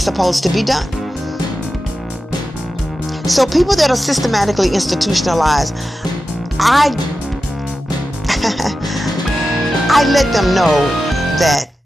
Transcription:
0.00 C#2 C#3, kick, closed hi-hat
0.23 closed hi-hat
0.44 C#2 C#3, snare, closed hi-hat
0.69 G#1 G#2, closed hi-hat
0.81 kick
0.92 G#2 C4, kick, closed hi-hat
1.16 D#2 D#4, closed hi-hat
1.39 A1 G#3, snare, closed hi-hat
1.62 D#4, closed hi-hat
1.75 kick
1.86 A#1 A#2, kick, closed hi-hat
2.10 closed hi-hat
2.31 A#1 D#3, snare, closed hi-hat
2.54 A#1 F3, closed hi-hat
2.77 D#2 D#3, kick, closed hi-hat
2.99 D#2 D#4, closed hi-hat
3.24 D#2 F3, snare, closed hi-hat
3.47 C#2 C#3, closed hi-hat
3.60 kick
3.70 C#2 C#3, kick, closed hi-hat
3.94 closed hi-hat
4.06 snare
4.17 C#2 C#3, snare, closed hi-hat
4.39 G#1 G#2, closed hi-hat
4.63 G#2 C4, kick, closed hi-hat
4.85 D#2 D#4, closed hi-hat
5.08 G#1 G#3, snare, closed hi-hat
5.33 D#4, closed hi-hat
5.46 kick
5.56 A#1 A#2, kick, closed hi-hat
5.80 closed hi-hat
6.03 A#1 D#3, snare, closed hi-hat
6.27 A#1 F3, closed hi-hat
6.49 D#2 D#3, kick, closed hi-hat
6.72 D#2 D#4, snare, closed hi-hat
6.96 D#2 F3, snare, closed hi-hat
7.19 C#2 C#3, closed hi-hat
7.32 kick
7.42 C#2 C#3, kick, closed hi-hat
7.67 closed hi-hat
7.88 C#2 C#3, snare, closed hi-hat
8.12 G#1 G#2, closed hi-hat
8.25 kick
8.35 G#2 C4, kick, closed hi-hat
8.58 D#2 D#4, closed hi-hat
8.80 G#1 G#3, snare
8.95 snare
9.04 D#4, snare
9.17 snare
9.27 A#1 A#2 D#3 A#3 D#4 F4 G#5, kick, crash
9.51 A#1
9.63 snare
9.72 A#1 A#2 D#3 A#3 D#4 F4 G5, snare, open hi-hat
9.96 A#1
10.19 A#1 F5, kick, open hi-hat
10.42 A#1 A#3 D#4 F4, kick
10.63 A#1 D#3 A#3 D#4 F4 D#5, snare, open hi-hat
10.87 A#3 D#4 F4
11.10 F1 F2 C3 F3 A3 G5, kick, open hi-hat
11.14 C4
11.33 F1

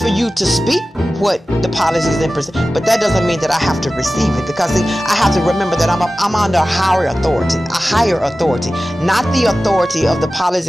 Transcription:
Already playing: E2 E3 G3 A#3 E4 G4 A#4 A5
0.20 G5
0.43 A#1 A#2 E3 G3 A#3 E4 G4 A#4 A#5
0.73 A5
0.95 E2 E3 G3 A#3 E4 G4 A#4 G5
1.48 A#1 A#2 E3 G3 A#3 E4 G4 A#4
1.76 G1 E5
1.83 F#1
1.89 G1
1.96 G#1
2.01 A1 A2 C#3 G3 A3 C#4 E4 G4 A4
2.29 D5
2.55 E1 E2 C#3 G3 A3 C#4 E4 G4 A4 F5
2.83 E5
3.07 A1 A2 C#3 G3 A3 C#4 E4 G4 A4
3.37 D5
3.61 E1 E2 C#3 G3 A3 C#4 E4 G4 A4
3.89 C2 E5
3.95 B1
4.02 C2 D5
4.07 C#2
4.13 D2 D3 F3 A3 D4 F4 A4
4.67 A1 A2 D3 F3 A3 D4 F4 A4 A5
5.20 D2 D3 F3 A3 D4 F4 A4 G5
5.76 A1 A2 D3 F3 A3 D4 F4 A4 A5
5.91 F5
6.06 G5
6.28 F2 C3 F3 A3 C4 F4 A4 F5
6.33 F4
6.60 G5
7.11 C2 C3 F3 A3 C4 F4 A4 F5
7.38 E2 C3 E3 G3 C4 E4 G4 E5
7.67 C5
7.90 E2 C3 E3 G3 C4 E4 G4 D5
8.17 D#2 E5
8.24 D2
8.29 D#2
8.37 E2 D3 F3
8.42 F2 A3 D4 F4 A4 F5
8.72 D5
9.20 F2 D3 F3 A3 D4 F4 A4
9.25 C#5
9.46 A1 A2 C#3 E3 A3 C#4 E4 A4
10.00 E1 E2 C#3 E3 A3 C#4 E4 A4
10.30 G5

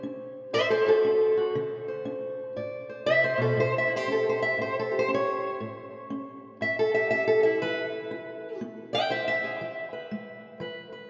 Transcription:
Already playing: C5
0.03 D4
0.53 A2 C5 E5
0.70 A4 C5
0.86 F#4 A4
1.05 D4
1.37 F#4
1.55 D3
1.88 C5
2.05 D4
2.56 A2 D5
2.89 C5
3.06 C3 E5
3.24 C5
3.38 B2 A4
3.57 A2 C5
3.78 E5
3.87 E4
3.96 G4 C5
4.08 C#4
4.12 A4
4.29 C5
4.42 E5
4.58 A2 C5
4.79 A4
4.92 G4
4.99 C5
5.08 C#4
5.14 C#5
5.60 A2
6.10 C#4
6.61 A2 E5
6.79 A4
6.94 G4 E5
7.11 C#4 E5
7.28 A4
7.43 E4 E5
7.62 E3 B4
8.11 E4
8.61 B3
8.93 E5 G5
9.10 E4 C5 E5
9.28 E5
9.44 G#4
9.61 E3
9.93 B4
10.11 G#3
10.60 E3 B4
10.92 B4

